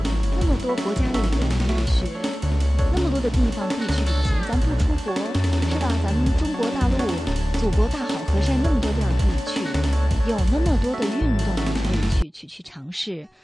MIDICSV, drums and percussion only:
0, 0, Header, 1, 2, 480
1, 0, Start_track
1, 0, Key_signature, 2, "minor"
1, 0, Tempo, 365854
1, 539, Time_signature, 4, 2, 24, 8
1, 16037, End_track
2, 0, Start_track
2, 0, Title_t, "Drums"
2, 64, Note_on_c, 9, 38, 126
2, 64, Note_on_c, 9, 51, 93
2, 195, Note_off_c, 9, 38, 0
2, 195, Note_off_c, 9, 51, 0
2, 305, Note_on_c, 9, 51, 73
2, 424, Note_on_c, 9, 38, 51
2, 436, Note_off_c, 9, 51, 0
2, 541, Note_on_c, 9, 36, 113
2, 543, Note_on_c, 9, 51, 85
2, 556, Note_off_c, 9, 38, 0
2, 666, Note_on_c, 9, 38, 50
2, 673, Note_off_c, 9, 36, 0
2, 674, Note_off_c, 9, 51, 0
2, 782, Note_on_c, 9, 51, 70
2, 798, Note_off_c, 9, 38, 0
2, 913, Note_off_c, 9, 51, 0
2, 1019, Note_on_c, 9, 38, 121
2, 1019, Note_on_c, 9, 51, 96
2, 1142, Note_off_c, 9, 38, 0
2, 1142, Note_on_c, 9, 38, 56
2, 1150, Note_off_c, 9, 51, 0
2, 1258, Note_on_c, 9, 51, 73
2, 1260, Note_on_c, 9, 36, 99
2, 1274, Note_off_c, 9, 38, 0
2, 1381, Note_on_c, 9, 38, 62
2, 1389, Note_off_c, 9, 51, 0
2, 1391, Note_off_c, 9, 36, 0
2, 1499, Note_off_c, 9, 38, 0
2, 1499, Note_on_c, 9, 38, 104
2, 1499, Note_on_c, 9, 51, 79
2, 1621, Note_off_c, 9, 38, 0
2, 1621, Note_off_c, 9, 51, 0
2, 1621, Note_on_c, 9, 38, 108
2, 1621, Note_on_c, 9, 51, 83
2, 1739, Note_off_c, 9, 38, 0
2, 1739, Note_off_c, 9, 51, 0
2, 1739, Note_on_c, 9, 38, 104
2, 1739, Note_on_c, 9, 51, 79
2, 1859, Note_off_c, 9, 38, 0
2, 1859, Note_off_c, 9, 51, 0
2, 1859, Note_on_c, 9, 38, 104
2, 1859, Note_on_c, 9, 51, 74
2, 1975, Note_off_c, 9, 38, 0
2, 1975, Note_off_c, 9, 51, 0
2, 1975, Note_on_c, 9, 38, 108
2, 1975, Note_on_c, 9, 51, 86
2, 2099, Note_off_c, 9, 38, 0
2, 2099, Note_off_c, 9, 51, 0
2, 2099, Note_on_c, 9, 38, 105
2, 2099, Note_on_c, 9, 51, 80
2, 2217, Note_off_c, 9, 38, 0
2, 2217, Note_off_c, 9, 51, 0
2, 2217, Note_on_c, 9, 38, 112
2, 2217, Note_on_c, 9, 51, 87
2, 2337, Note_off_c, 9, 38, 0
2, 2337, Note_off_c, 9, 51, 0
2, 2337, Note_on_c, 9, 38, 102
2, 2337, Note_on_c, 9, 51, 77
2, 2454, Note_off_c, 9, 51, 0
2, 2454, Note_on_c, 9, 51, 87
2, 2457, Note_on_c, 9, 36, 111
2, 2468, Note_off_c, 9, 38, 0
2, 2585, Note_off_c, 9, 51, 0
2, 2588, Note_off_c, 9, 36, 0
2, 2697, Note_on_c, 9, 51, 70
2, 2828, Note_off_c, 9, 51, 0
2, 2937, Note_on_c, 9, 38, 122
2, 2937, Note_on_c, 9, 51, 92
2, 3062, Note_off_c, 9, 51, 0
2, 3062, Note_on_c, 9, 51, 45
2, 3068, Note_off_c, 9, 38, 0
2, 3179, Note_off_c, 9, 51, 0
2, 3179, Note_on_c, 9, 51, 71
2, 3300, Note_on_c, 9, 38, 46
2, 3310, Note_off_c, 9, 51, 0
2, 3416, Note_on_c, 9, 51, 90
2, 3431, Note_off_c, 9, 38, 0
2, 3547, Note_off_c, 9, 51, 0
2, 3655, Note_on_c, 9, 51, 67
2, 3657, Note_on_c, 9, 36, 92
2, 3786, Note_off_c, 9, 51, 0
2, 3788, Note_off_c, 9, 36, 0
2, 3896, Note_on_c, 9, 38, 120
2, 3896, Note_on_c, 9, 51, 94
2, 4027, Note_off_c, 9, 38, 0
2, 4027, Note_off_c, 9, 51, 0
2, 4138, Note_on_c, 9, 51, 72
2, 4262, Note_on_c, 9, 38, 49
2, 4269, Note_off_c, 9, 51, 0
2, 4377, Note_on_c, 9, 36, 115
2, 4380, Note_on_c, 9, 51, 92
2, 4393, Note_off_c, 9, 38, 0
2, 4504, Note_on_c, 9, 38, 50
2, 4509, Note_off_c, 9, 36, 0
2, 4511, Note_off_c, 9, 51, 0
2, 4623, Note_on_c, 9, 51, 71
2, 4636, Note_off_c, 9, 38, 0
2, 4754, Note_off_c, 9, 51, 0
2, 4859, Note_on_c, 9, 38, 125
2, 4859, Note_on_c, 9, 51, 95
2, 4983, Note_off_c, 9, 38, 0
2, 4983, Note_on_c, 9, 38, 56
2, 4990, Note_off_c, 9, 51, 0
2, 5098, Note_off_c, 9, 38, 0
2, 5098, Note_on_c, 9, 38, 106
2, 5098, Note_on_c, 9, 51, 82
2, 5219, Note_off_c, 9, 38, 0
2, 5219, Note_off_c, 9, 51, 0
2, 5219, Note_on_c, 9, 38, 112
2, 5219, Note_on_c, 9, 51, 84
2, 5333, Note_off_c, 9, 51, 0
2, 5333, Note_on_c, 9, 51, 92
2, 5350, Note_off_c, 9, 38, 0
2, 5464, Note_off_c, 9, 51, 0
2, 5574, Note_on_c, 9, 51, 77
2, 5576, Note_on_c, 9, 36, 99
2, 5706, Note_off_c, 9, 51, 0
2, 5707, Note_off_c, 9, 36, 0
2, 5813, Note_on_c, 9, 51, 62
2, 5938, Note_on_c, 9, 36, 96
2, 5939, Note_off_c, 9, 51, 0
2, 5939, Note_on_c, 9, 51, 80
2, 6055, Note_off_c, 9, 51, 0
2, 6055, Note_on_c, 9, 51, 64
2, 6070, Note_off_c, 9, 36, 0
2, 6186, Note_off_c, 9, 51, 0
2, 6294, Note_on_c, 9, 51, 89
2, 6296, Note_on_c, 9, 36, 111
2, 6425, Note_off_c, 9, 51, 0
2, 6427, Note_off_c, 9, 36, 0
2, 6536, Note_on_c, 9, 51, 70
2, 6667, Note_off_c, 9, 51, 0
2, 6772, Note_on_c, 9, 38, 123
2, 6772, Note_on_c, 9, 51, 92
2, 6896, Note_off_c, 9, 51, 0
2, 6896, Note_on_c, 9, 51, 46
2, 6903, Note_off_c, 9, 38, 0
2, 7014, Note_off_c, 9, 51, 0
2, 7014, Note_on_c, 9, 38, 107
2, 7014, Note_on_c, 9, 51, 81
2, 7136, Note_off_c, 9, 38, 0
2, 7136, Note_off_c, 9, 51, 0
2, 7136, Note_on_c, 9, 38, 109
2, 7136, Note_on_c, 9, 51, 84
2, 7254, Note_off_c, 9, 38, 0
2, 7254, Note_off_c, 9, 51, 0
2, 7254, Note_on_c, 9, 38, 105
2, 7254, Note_on_c, 9, 51, 80
2, 7378, Note_off_c, 9, 38, 0
2, 7378, Note_off_c, 9, 51, 0
2, 7378, Note_on_c, 9, 38, 110
2, 7378, Note_on_c, 9, 51, 83
2, 7497, Note_off_c, 9, 38, 0
2, 7497, Note_off_c, 9, 51, 0
2, 7497, Note_on_c, 9, 38, 104
2, 7497, Note_on_c, 9, 51, 80
2, 7621, Note_off_c, 9, 38, 0
2, 7621, Note_off_c, 9, 51, 0
2, 7621, Note_on_c, 9, 38, 105
2, 7621, Note_on_c, 9, 51, 79
2, 7737, Note_off_c, 9, 38, 0
2, 7737, Note_off_c, 9, 51, 0
2, 7737, Note_on_c, 9, 38, 124
2, 7737, Note_on_c, 9, 51, 90
2, 7868, Note_off_c, 9, 38, 0
2, 7868, Note_off_c, 9, 51, 0
2, 7979, Note_on_c, 9, 51, 75
2, 8110, Note_off_c, 9, 51, 0
2, 8217, Note_on_c, 9, 36, 112
2, 8218, Note_on_c, 9, 51, 89
2, 8342, Note_on_c, 9, 38, 48
2, 8348, Note_off_c, 9, 36, 0
2, 8349, Note_off_c, 9, 51, 0
2, 8460, Note_on_c, 9, 51, 72
2, 8474, Note_off_c, 9, 38, 0
2, 8591, Note_off_c, 9, 51, 0
2, 8697, Note_on_c, 9, 38, 119
2, 8697, Note_on_c, 9, 51, 92
2, 8821, Note_off_c, 9, 38, 0
2, 8821, Note_on_c, 9, 38, 56
2, 8828, Note_off_c, 9, 51, 0
2, 8935, Note_on_c, 9, 51, 72
2, 8936, Note_on_c, 9, 36, 101
2, 8952, Note_off_c, 9, 38, 0
2, 9057, Note_on_c, 9, 38, 59
2, 9066, Note_off_c, 9, 51, 0
2, 9067, Note_off_c, 9, 36, 0
2, 9175, Note_off_c, 9, 38, 0
2, 9175, Note_on_c, 9, 38, 104
2, 9175, Note_on_c, 9, 51, 81
2, 9299, Note_off_c, 9, 38, 0
2, 9299, Note_off_c, 9, 51, 0
2, 9299, Note_on_c, 9, 38, 113
2, 9299, Note_on_c, 9, 51, 81
2, 9416, Note_off_c, 9, 38, 0
2, 9416, Note_off_c, 9, 51, 0
2, 9416, Note_on_c, 9, 38, 39
2, 9416, Note_on_c, 9, 51, 70
2, 9537, Note_off_c, 9, 38, 0
2, 9537, Note_on_c, 9, 38, 113
2, 9547, Note_off_c, 9, 51, 0
2, 9655, Note_on_c, 9, 51, 89
2, 9668, Note_off_c, 9, 38, 0
2, 9786, Note_off_c, 9, 51, 0
2, 9894, Note_on_c, 9, 38, 109
2, 9894, Note_on_c, 9, 51, 84
2, 10020, Note_off_c, 9, 51, 0
2, 10020, Note_on_c, 9, 51, 40
2, 10025, Note_off_c, 9, 38, 0
2, 10138, Note_off_c, 9, 51, 0
2, 10138, Note_on_c, 9, 36, 112
2, 10138, Note_on_c, 9, 51, 92
2, 10270, Note_off_c, 9, 36, 0
2, 10270, Note_off_c, 9, 51, 0
2, 10378, Note_on_c, 9, 51, 69
2, 10509, Note_off_c, 9, 51, 0
2, 10619, Note_on_c, 9, 38, 126
2, 10619, Note_on_c, 9, 51, 92
2, 10745, Note_off_c, 9, 51, 0
2, 10745, Note_on_c, 9, 51, 46
2, 10751, Note_off_c, 9, 38, 0
2, 10862, Note_off_c, 9, 51, 0
2, 10862, Note_on_c, 9, 51, 69
2, 10984, Note_on_c, 9, 38, 47
2, 10993, Note_off_c, 9, 51, 0
2, 11102, Note_on_c, 9, 51, 88
2, 11115, Note_off_c, 9, 38, 0
2, 11233, Note_off_c, 9, 51, 0
2, 11340, Note_on_c, 9, 36, 95
2, 11344, Note_on_c, 9, 51, 68
2, 11471, Note_off_c, 9, 36, 0
2, 11475, Note_off_c, 9, 51, 0
2, 11582, Note_on_c, 9, 38, 123
2, 11582, Note_on_c, 9, 51, 95
2, 11713, Note_off_c, 9, 38, 0
2, 11713, Note_off_c, 9, 51, 0
2, 11823, Note_on_c, 9, 51, 75
2, 11945, Note_on_c, 9, 38, 50
2, 11955, Note_off_c, 9, 51, 0
2, 12060, Note_on_c, 9, 36, 111
2, 12062, Note_on_c, 9, 51, 88
2, 12076, Note_off_c, 9, 38, 0
2, 12186, Note_on_c, 9, 38, 49
2, 12191, Note_off_c, 9, 36, 0
2, 12194, Note_off_c, 9, 51, 0
2, 12307, Note_on_c, 9, 51, 72
2, 12317, Note_off_c, 9, 38, 0
2, 12439, Note_off_c, 9, 51, 0
2, 12544, Note_on_c, 9, 38, 122
2, 12544, Note_on_c, 9, 51, 91
2, 12667, Note_off_c, 9, 38, 0
2, 12667, Note_on_c, 9, 38, 54
2, 12675, Note_off_c, 9, 51, 0
2, 12784, Note_off_c, 9, 38, 0
2, 12784, Note_on_c, 9, 38, 111
2, 12784, Note_on_c, 9, 51, 81
2, 12905, Note_off_c, 9, 38, 0
2, 12905, Note_off_c, 9, 51, 0
2, 12905, Note_on_c, 9, 38, 108
2, 12905, Note_on_c, 9, 51, 82
2, 13023, Note_off_c, 9, 51, 0
2, 13023, Note_on_c, 9, 51, 89
2, 13037, Note_off_c, 9, 38, 0
2, 13154, Note_off_c, 9, 51, 0
2, 13261, Note_on_c, 9, 36, 97
2, 13261, Note_on_c, 9, 51, 79
2, 13392, Note_off_c, 9, 36, 0
2, 13392, Note_off_c, 9, 51, 0
2, 13503, Note_on_c, 9, 51, 64
2, 13623, Note_on_c, 9, 36, 99
2, 13624, Note_off_c, 9, 51, 0
2, 13624, Note_on_c, 9, 51, 80
2, 13742, Note_off_c, 9, 51, 0
2, 13742, Note_on_c, 9, 51, 63
2, 13754, Note_off_c, 9, 36, 0
2, 13873, Note_off_c, 9, 51, 0
2, 13982, Note_on_c, 9, 36, 111
2, 13984, Note_on_c, 9, 51, 89
2, 14113, Note_off_c, 9, 36, 0
2, 14116, Note_off_c, 9, 51, 0
2, 14223, Note_on_c, 9, 51, 71
2, 14354, Note_off_c, 9, 51, 0
2, 14461, Note_on_c, 9, 38, 124
2, 14461, Note_on_c, 9, 51, 94
2, 14586, Note_off_c, 9, 51, 0
2, 14586, Note_on_c, 9, 51, 45
2, 14592, Note_off_c, 9, 38, 0
2, 14717, Note_off_c, 9, 51, 0
2, 14942, Note_on_c, 9, 51, 88
2, 15074, Note_off_c, 9, 51, 0
2, 15184, Note_on_c, 9, 38, 104
2, 15184, Note_on_c, 9, 51, 82
2, 15304, Note_off_c, 9, 38, 0
2, 15304, Note_off_c, 9, 51, 0
2, 15304, Note_on_c, 9, 38, 101
2, 15304, Note_on_c, 9, 51, 80
2, 15422, Note_off_c, 9, 38, 0
2, 15422, Note_off_c, 9, 51, 0
2, 15422, Note_on_c, 9, 38, 112
2, 15422, Note_on_c, 9, 51, 84
2, 15542, Note_off_c, 9, 38, 0
2, 15542, Note_off_c, 9, 51, 0
2, 15542, Note_on_c, 9, 38, 103
2, 15542, Note_on_c, 9, 51, 80
2, 15659, Note_off_c, 9, 38, 0
2, 15659, Note_off_c, 9, 51, 0
2, 15659, Note_on_c, 9, 38, 114
2, 15659, Note_on_c, 9, 51, 85
2, 15781, Note_off_c, 9, 38, 0
2, 15781, Note_off_c, 9, 51, 0
2, 15781, Note_on_c, 9, 38, 101
2, 15781, Note_on_c, 9, 51, 82
2, 15900, Note_off_c, 9, 51, 0
2, 15900, Note_on_c, 9, 51, 89
2, 15901, Note_on_c, 9, 36, 111
2, 15912, Note_off_c, 9, 38, 0
2, 16031, Note_off_c, 9, 51, 0
2, 16032, Note_off_c, 9, 36, 0
2, 16037, End_track
0, 0, End_of_file